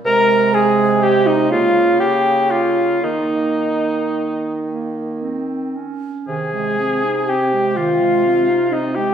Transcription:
X:1
M:6/8
L:1/16
Q:3/8=40
K:Ab
V:1 name="Flute"
b2 a2 g e f2 g2 f2 | e6 z6 | a4 g2 f4 e g |]
V:2 name="French horn"
B2 A2 G E F2 G2 F2 | E6 z6 | A4 G2 F4 E G |]
V:3 name="Oboe"
B2 A2 G E F2 G2 F2 | E6 z6 | A4 G2 F4 E G |]
V:4 name="Clarinet"
A,6 B,6 | B,6 B,2 C2 D2 | E, A, C E C A, E, A, C E C A, |]
V:5 name="Bassoon" clef=bass
C,6 D,6 | E,8- E,2 z2 | C,12 |]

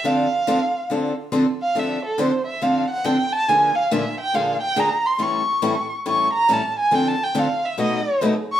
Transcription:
X:1
M:4/4
L:1/8
Q:"Swing" 1/4=140
K:Dm
V:1 name="Violin"
f4 z3 f | e A c e f ^f g a | _a f e g f g b c' | ^c'3 z c' b a ^g |
(3g a g f e ^d2 z ^c' |]
V:2 name="Steel-string acoustic guitar"
[D,F,CDA] z [D,F,CDA] z [D,F,CDA] z [D,F,CDA] z | [D,F,CDA] z [D,F,CDA] z [D,F,CDA] z [D,F,CDA] z | [B,,D,F,B,D_A] z [B,,D,F,B,DA] z [B,,D,F,B,DA] z [B,,D,F,B,DA] z | [A,,E,G,^CEA] z [A,,E,G,CEA] z [A,,E,G,CEA] z [A,,E,G,CEA] z |
[D,F,CDA] z [D,F,CDA] z [=B,,^F,A,^D^F] z [B,,F,A,DF] z |]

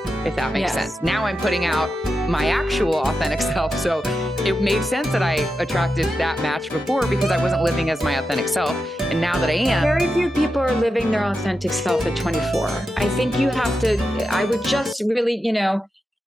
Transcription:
X:1
M:3/4
L:1/16
Q:"Swing" 1/4=181
K:G
V:1 name="Steel-string acoustic guitar"
A8- A2 z2 | z4 B4 A4 | F4 G6 A2 | B2 e6 d4 |
B4 A4 B4 | d4 c4 B4 | A8 z2 A2 | B2 e6 d4 |
B4 A4 B4 | d4 c4 e4 | d8 z4 | z8 B2 _B2 |
A2 c2 e2 d2 c2 A2 | B2 D2 F2 A2 B2 c2 | d2 c2 d2 B2 c2 A2 |]
V:2 name="Accordion"
F4 E8 | G12 | A4 B6 z2 | z12 |
z12 | z12 | z12 | z12 |
z12 | z12 | z12 | z12 |
z12 | z12 | z12 |]
V:3 name="Steel-string acoustic guitar"
[E,G,^CEA]2 z2 [E,G,CEA] z3 [E,G,CEA] z3 | [D,G,CDG]2 z2 [D,G,CDG] z3 [D,G,CDG] z3 | [D,F,B,DG]2 z2 [D,F,B,DG] z3 [D,F,B,DG] z3 | [D,F,B,DG]2 z2 [D,F,B,DG] z3 [D,F,B,DG]2 z2 |
[B,,F,A,DFB]2 z2 [B,,F,A,DFB]2 z2 [B,,F,A,DFB]2 z2 | [C,_E,G,CGA]2 z2 [C,E,G,CGA]2 z2 [C,E,G,CGA]2 z2 | [D,G,CDG]2 z2 [D,G,CDG]2 z2 [D,G,CDG]2 z2 | [C,G,B,EG]2 z2 [C,G,B,EG]2 z2 [C,G,B,EG]2 z2 |
[E,G,DEB]2 z2 [E,G,DEB]2 z2 [E,G,DEB]2 z2 | [E,G,CEA]2 z2 [E,G,CEA]2 z2 [E,G,CEA]2 z2 | [D,A,CFA]2 z2 [D,A,CFA]2 z2 [D,A,CFA]2 z2 | [D,F,B,DG]2 z2 [D,F,B,DG]2 z2 [D,F,B,DG]2 z2 |
[C,G,CDG]2 z2 [C,G,CDG]2 z2 [C,G,CDG]2 z2 | [B,,F,B,DGB]2 z2 [B,,F,B,DGB]2 z2 [B,,F,B,DGB]2 z2 | [D,A,CFA]2 z2 [D,A,CFA] z3 [D,A,CFA] z3 |]
V:4 name="Steel-string acoustic guitar"
[^C,E,A,^CG]2 z2 [C,E,A,CG] z3 [C,E,A,CG] z3 | [D,G,CDG]2 z2 [D,G,CDG] z3 [D,G,CDG] z3 | [D,F,B,DG]2 z2 [D,F,B,DG] z3 [D,F,B,DG] z3 | [D,F,B,DG]2 z2 [D,F,B,DG] z3 [D,F,B,DG]2 z2 |
[B,,F,A,DF]2 z2 [B,,F,A,DF]2 z2 [B,,F,A,DF]2 z2 | [C,_E,G,CGA]2 z2 [C,E,G,CGA]2 z2 [C,E,G,CGA]2 z2 | [D,G,CDG]2 z2 [D,G,CDG]2 z2 [D,G,CDG]2 z2 | [C,G,B,EG]2 z2 [C,G,B,EG]2 z2 [C,G,B,EG]2 z2 |
[E,B,DG]2 z2 [E,B,DG]2 z2 [E,B,DG]2 z2 | [E,G,CEA]2 z2 [E,G,CEA]2 z2 [E,G,CEA]2 z2 | [D,A,CFA]2 z2 [D,A,CFA]2 z2 [D,A,CFA]2 z2 | [D,F,B,DG]2 z2 [D,F,B,DG]2 z2 [D,F,B,DG]2 z2 |
[C,G,CDG]2 z2 [C,G,CDG]2 z2 [C,G,CDG]2 z2 | [B,,G,B,DF]2 z2 [B,,G,B,DF]2 z2 [B,,G,B,DF]2 z2 | [D,A,CFA]2 z2 [D,A,CFA] z3 [D,A,CFA] z3 |]
V:5 name="Upright bass" clef=bass
A,,,12 | D,,12 | G,,,12 | G,,,12 |
B,,,12 | C,,4 B,,,4 C,,4 | D,,12 | C,,12 |
E,,12 | A,,,4 B,,,4 C,,4 | D,,12 | G,,,12 |
A,,,12 | B,,,4 B,,,4 C,,4 | D,,12 |]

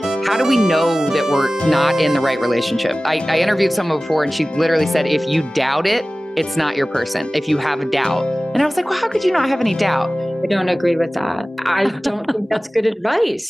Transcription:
X:1
M:3/4
L:1/16
Q:1/4=112
K:C
V:1 name="Harmonica"
e2 e d3 e2 d2 c2- | c8 z4 | z12 | z12 |
z12 | z12 | z12 | z12 |]
V:2 name="Twelve-string acoustic guitar"
[G,DGB]4 [G,DGB]2 [DGB]2 [G,DGB]4 | [C,E,G,CEc]4 [G,CEc]4 [G,CEc]2 [G,CEc]2 | [C,E,G,CEc]4 [G,CEc]2 [G,CEc]2 [G,CEc]2 [G,CEc]2 | [F,G,CGA]4 [G,CGA]4 [G,CGA]4 |
[G,DGB]4 [G,DGB]2 [DGB]2 [G,DGB]4 | [C,E,G,CEc]4 [G,CEc]4 [G,CEc]2 [G,CEc]2 | [C,E,G,CEc]12- | [C,E,G,CEc]12 |]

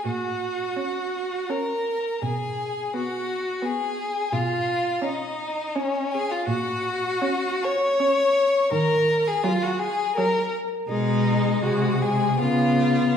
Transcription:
X:1
M:3/4
L:1/16
Q:1/4=83
K:F#
V:1 name="Violin"
f8 a4 | g4 f4 g4 | e4 d4 c2 g e | f6 c'6 |
a3 g e f g2 a2 z2 | d4 f2 g2 e4 |]
V:2 name="Violin"
F8 A4 | G4 F4 G4 | E4 D4 C2 G E | F6 c6 |
A3 G E F G2 A2 z2 | D4 F2 G2 E4 |]
V:3 name="Viola"
z4 C4 C4 | z4 B,4 B,4 | z4 C4 C4 | z4 C4 C4 |
z4 F,4 F,4 | G,4 G,2 G,2 B,4 |]
V:4 name="Cello" clef=bass
A,,4 z8 | B,,4 z8 | B,,4 z8 | A,,4 z8 |
D,4 z8 | B,,4 ^B,,4 C,4 |]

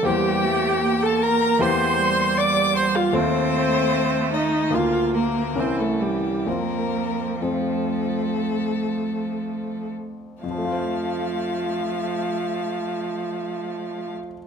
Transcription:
X:1
M:4/4
L:1/16
Q:1/4=65
K:F
V:1 name="Violin"
g4- g a b2 c'4 d'2 c' f | c6 _e2 f2 B2 c A G2 | B4 A8- A2 z2 | f16 |]
V:2 name="Viola"
G4- G A B2 c4 d2 c F | C6 _E2 F2 B,2 C A, G,2 | B,4 A,8- A,2 z2 | F,16 |]
V:3 name="Grand piano"
[E,,B,Gc]8 [E,,B,Gc]8 | [_E,,A,Fc]8 [D,,B,FB]4 [C,,_D=EB]4 | [F,,CFc]4 [F,,CFc]12 | [F,,F,A,Fcf]16 |]
V:4 name="Cello"
G,2 A,2 B,4 A,2 G,6 | A,8 B,4 E,4 | F,12- F,2 z2 | A,16 |]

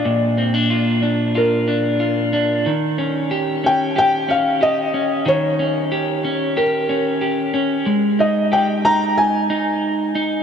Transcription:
X:1
M:4/4
L:1/16
Q:1/4=92
K:Ebmix
V:1 name="Felt piano"
=d8 B6 z2 | z6 g2 g2 f2 e4 | d8 B6 z2 | z2 e2 g2 b2 a8 |]
V:2 name="Clean electric guitar"
[B,,=DF]2 C D F2 D2 F2 D2 F2 D2 | E,2 D2 G2 D2 G2 D2 G2 D2 | E,2 D2 G2 D2 G2 D2 G2 D2 | A,2 E2 G2 E4 E4 E2 |]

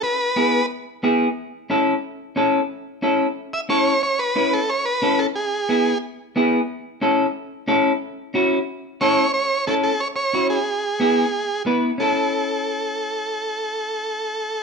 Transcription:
X:1
M:4/4
L:1/8
Q:1/4=180
K:A
V:1 name="Transistor combo organ"
B4 z4 | z8 | z4 z e c2 | c B2 A c B2 A |
G4 z4 | z8 | z6 c2 | c2 A A c c2 G- |
G6 z2 | A8- | A8 |]
V:2 name="Clean electric guitar"
z2 [B,EG] z3 [B,EG] z | z2 [CEA] z3 [CEA] z | z2 [CEA] z3 [CEA] z | z2 [CEB] z3 [CEA] z |
z2 [B,EG] z3 [B,EG] z | z2 [CEA] z3 [CEA] z | z2 [CEF] z3 [CEA] z | z2 [CEA] z3 [CEF] z |
z2 [B,EG] z3 [B,EB] z | [CEA]8- | [CEA]8 |]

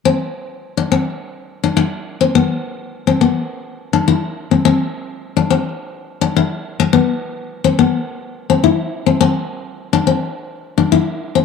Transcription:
X:1
M:4/4
L:1/16
Q:1/4=105
K:C
V:1 name="Steel-string acoustic guitar"
C2 z3 D C2 z3 D z3 C | B,2 z3 C B,2 z3 D E2 z C | C2 z3 D C2 z3 D E2 z2 | B,2 z3 C B,2 z3 C E2 z C |
C2 z3 D C2 z3 D E2 z C |]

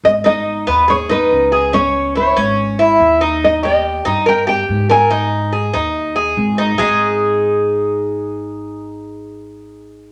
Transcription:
X:1
M:4/4
L:1/8
Q:1/4=142
K:G#m
V:1 name="Nylon-string guitar"
d d3 c B3 | c2 c4 z2 | d d3 =g g2 ^g- | g6 z2 |
z8 | z8 |]
V:2 name="Cuban tres"
z D2 B, G D2 G | C2 E C2 E2 D- | D =G2 D A G2 A | D2 G D2 G2 D |
[G,DG]8- | [G,DG]8 |]
V:3 name="Upright bass" clef=bass
G,,,3 D,,3 C,,2- | C,,3 G,,,3 D,,2- | D,,3 =G,,3 ^G,,2- | G,,3 D,,3 G,,,2 |
G,,,8- | G,,,8 |]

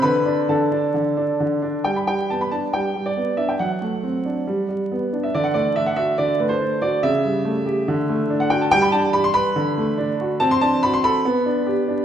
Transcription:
X:1
M:4/4
L:1/16
Q:1/4=141
K:G
V:1 name="Grand piano"
[Bb]4 [Aa]8 z4 | g b g2 a b a2 g3 d3 e g | f12- f3 e | d f d2 e f e2 d2 B c3 d2 |
e12- e f g a | g b a2 b c' b8- b2 | a c' a2 b c' b8- b2 |]
V:2 name="Grand piano"
D,2 D2 D,2 D2 D,2 D2 D,2 D2 | G,2 G,2 B,2 D2 G,2 G,2 B,2 D2 | F,2 A,2 C2 D2 G,2 G,2 B,2 D2 | D,2 A,2 D2 F2 D,2 A,2 D2 F2 |
^C,2 G,2 A,2 G2 D,2 A,2 D2 F2 | G,2 D2 G2 B2 D,2 A,2 D2 F2 | C2 D2 F2 A2 B,2 D2 G2 D2 |]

